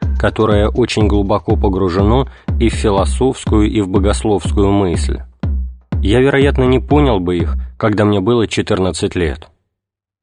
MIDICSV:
0, 0, Header, 1, 2, 480
1, 0, Start_track
1, 0, Tempo, 491803
1, 21, Time_signature, 4, 2, 24, 8
1, 9510, End_track
2, 0, Start_track
2, 0, Title_t, "Drums"
2, 22, Note_on_c, 9, 36, 119
2, 22, Note_on_c, 9, 69, 86
2, 120, Note_off_c, 9, 36, 0
2, 120, Note_off_c, 9, 69, 0
2, 151, Note_on_c, 9, 69, 52
2, 249, Note_off_c, 9, 69, 0
2, 263, Note_on_c, 9, 69, 52
2, 360, Note_off_c, 9, 69, 0
2, 388, Note_on_c, 9, 69, 86
2, 486, Note_off_c, 9, 69, 0
2, 501, Note_on_c, 9, 69, 50
2, 503, Note_on_c, 9, 36, 104
2, 598, Note_off_c, 9, 69, 0
2, 600, Note_off_c, 9, 36, 0
2, 629, Note_on_c, 9, 69, 46
2, 726, Note_off_c, 9, 69, 0
2, 738, Note_on_c, 9, 69, 89
2, 836, Note_off_c, 9, 69, 0
2, 869, Note_on_c, 9, 69, 53
2, 966, Note_off_c, 9, 69, 0
2, 981, Note_on_c, 9, 69, 45
2, 982, Note_on_c, 9, 36, 110
2, 1078, Note_off_c, 9, 69, 0
2, 1080, Note_off_c, 9, 36, 0
2, 1110, Note_on_c, 9, 69, 90
2, 1207, Note_off_c, 9, 69, 0
2, 1222, Note_on_c, 9, 69, 45
2, 1320, Note_off_c, 9, 69, 0
2, 1352, Note_on_c, 9, 69, 45
2, 1449, Note_off_c, 9, 69, 0
2, 1463, Note_on_c, 9, 36, 107
2, 1463, Note_on_c, 9, 69, 83
2, 1560, Note_off_c, 9, 36, 0
2, 1560, Note_off_c, 9, 69, 0
2, 1593, Note_on_c, 9, 69, 51
2, 1690, Note_off_c, 9, 69, 0
2, 1705, Note_on_c, 9, 69, 51
2, 1803, Note_off_c, 9, 69, 0
2, 1834, Note_on_c, 9, 69, 83
2, 1932, Note_off_c, 9, 69, 0
2, 1943, Note_on_c, 9, 36, 110
2, 1944, Note_on_c, 9, 69, 87
2, 2041, Note_off_c, 9, 36, 0
2, 2042, Note_off_c, 9, 69, 0
2, 2072, Note_on_c, 9, 69, 50
2, 2169, Note_off_c, 9, 69, 0
2, 2185, Note_on_c, 9, 69, 46
2, 2283, Note_off_c, 9, 69, 0
2, 2313, Note_on_c, 9, 69, 79
2, 2411, Note_off_c, 9, 69, 0
2, 2423, Note_on_c, 9, 69, 50
2, 2424, Note_on_c, 9, 36, 106
2, 2521, Note_off_c, 9, 69, 0
2, 2522, Note_off_c, 9, 36, 0
2, 2552, Note_on_c, 9, 69, 43
2, 2649, Note_off_c, 9, 69, 0
2, 2663, Note_on_c, 9, 69, 85
2, 2665, Note_on_c, 9, 36, 52
2, 2761, Note_off_c, 9, 69, 0
2, 2762, Note_off_c, 9, 36, 0
2, 2792, Note_on_c, 9, 69, 49
2, 2890, Note_off_c, 9, 69, 0
2, 2905, Note_on_c, 9, 36, 107
2, 3002, Note_off_c, 9, 36, 0
2, 3032, Note_on_c, 9, 69, 81
2, 3130, Note_off_c, 9, 69, 0
2, 3147, Note_on_c, 9, 69, 47
2, 3245, Note_off_c, 9, 69, 0
2, 3272, Note_on_c, 9, 69, 48
2, 3370, Note_off_c, 9, 69, 0
2, 3384, Note_on_c, 9, 36, 104
2, 3385, Note_on_c, 9, 69, 86
2, 3481, Note_off_c, 9, 36, 0
2, 3482, Note_off_c, 9, 69, 0
2, 3515, Note_on_c, 9, 69, 47
2, 3613, Note_off_c, 9, 69, 0
2, 3626, Note_on_c, 9, 69, 47
2, 3724, Note_off_c, 9, 69, 0
2, 3754, Note_on_c, 9, 69, 76
2, 3851, Note_off_c, 9, 69, 0
2, 3864, Note_on_c, 9, 36, 103
2, 3867, Note_on_c, 9, 69, 77
2, 3962, Note_off_c, 9, 36, 0
2, 3965, Note_off_c, 9, 69, 0
2, 3997, Note_on_c, 9, 69, 50
2, 4094, Note_off_c, 9, 69, 0
2, 4107, Note_on_c, 9, 69, 45
2, 4205, Note_off_c, 9, 69, 0
2, 4233, Note_on_c, 9, 69, 78
2, 4331, Note_off_c, 9, 69, 0
2, 4343, Note_on_c, 9, 36, 102
2, 4441, Note_off_c, 9, 36, 0
2, 4472, Note_on_c, 9, 69, 45
2, 4570, Note_off_c, 9, 69, 0
2, 4584, Note_on_c, 9, 69, 78
2, 4682, Note_off_c, 9, 69, 0
2, 4713, Note_on_c, 9, 69, 45
2, 4810, Note_off_c, 9, 69, 0
2, 4823, Note_on_c, 9, 36, 97
2, 4921, Note_off_c, 9, 36, 0
2, 4950, Note_on_c, 9, 69, 79
2, 5047, Note_off_c, 9, 69, 0
2, 5062, Note_on_c, 9, 69, 42
2, 5160, Note_off_c, 9, 69, 0
2, 5192, Note_on_c, 9, 69, 46
2, 5290, Note_off_c, 9, 69, 0
2, 5302, Note_on_c, 9, 36, 103
2, 5400, Note_off_c, 9, 36, 0
2, 5430, Note_on_c, 9, 69, 46
2, 5527, Note_off_c, 9, 69, 0
2, 5541, Note_on_c, 9, 69, 46
2, 5639, Note_off_c, 9, 69, 0
2, 5668, Note_on_c, 9, 69, 77
2, 5766, Note_off_c, 9, 69, 0
2, 5782, Note_on_c, 9, 36, 109
2, 5879, Note_off_c, 9, 36, 0
2, 5908, Note_on_c, 9, 69, 46
2, 6006, Note_off_c, 9, 69, 0
2, 6019, Note_on_c, 9, 69, 49
2, 6116, Note_off_c, 9, 69, 0
2, 6147, Note_on_c, 9, 69, 79
2, 6244, Note_off_c, 9, 69, 0
2, 6261, Note_on_c, 9, 36, 97
2, 6359, Note_off_c, 9, 36, 0
2, 6386, Note_on_c, 9, 69, 44
2, 6484, Note_off_c, 9, 69, 0
2, 6502, Note_on_c, 9, 36, 51
2, 6599, Note_off_c, 9, 36, 0
2, 6625, Note_on_c, 9, 69, 45
2, 6722, Note_off_c, 9, 69, 0
2, 6741, Note_on_c, 9, 36, 106
2, 6839, Note_off_c, 9, 36, 0
2, 6865, Note_on_c, 9, 69, 78
2, 6963, Note_off_c, 9, 69, 0
2, 6978, Note_on_c, 9, 69, 46
2, 7076, Note_off_c, 9, 69, 0
2, 7105, Note_on_c, 9, 69, 44
2, 7203, Note_off_c, 9, 69, 0
2, 7221, Note_on_c, 9, 36, 100
2, 7318, Note_off_c, 9, 36, 0
2, 7461, Note_on_c, 9, 69, 42
2, 7558, Note_off_c, 9, 69, 0
2, 7588, Note_on_c, 9, 69, 77
2, 7686, Note_off_c, 9, 69, 0
2, 9510, End_track
0, 0, End_of_file